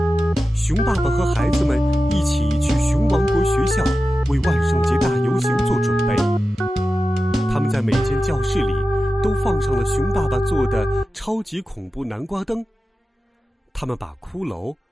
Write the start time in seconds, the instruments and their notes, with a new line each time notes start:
Already playing: tonewheel organ E2 G#4
0.18 ride
0.36 tonewheel organ A1, kick, snare, hi-hat pedal, ride
0.76 tonewheel organ G4, ride
0.94 tonewheel organ A#1 F4, kick, ride
1.35 tonewheel organ D4, ride
1.53 tonewheel organ C2, kick, snare, hi-hat pedal, ride
1.93 ride
2.11 tonewheel organ D2, kick, ride
2.51 ride
2.69 tonewheel organ B1, kick, snare, hi-hat pedal, ride
3.10 tonewheel organ G4, ride
3.27 tonewheel organ A1, kick, ride
3.66 ride
3.71 tonewheel organ A4
3.85 tonewheel organ C2, kick, snare, hi-hat pedal, ride
4.26 ride
4.43 tonewheel organ E2 G#4, kick, ride
4.84 ride
5.01 tonewheel organ B2 G4, kick, snare, hi-hat pedal, ride
5.42 tonewheel organ G#4, ride
5.59 tonewheel organ A#2, kick, ride
5.99 ride
6.17 tonewheel organ G#2 F4, kick, snare, hi-hat pedal, ride
6.58 tonewheel organ G#2 F#4, ride
6.76 tonewheel organ F#2, kick, ride
7.16 ride
7.34 tonewheel organ A2, kick, snare, hi-hat pedal, ride
7.74 ride
7.92 tonewheel organ G1 G4, snare, floor tom, china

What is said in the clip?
熊爸爸和孩子们一起去熊王国学校为万圣节大游行做准备。他们在每间教室里都放上了熊爸爸做的超级恐怖南瓜灯。他们把骷髅、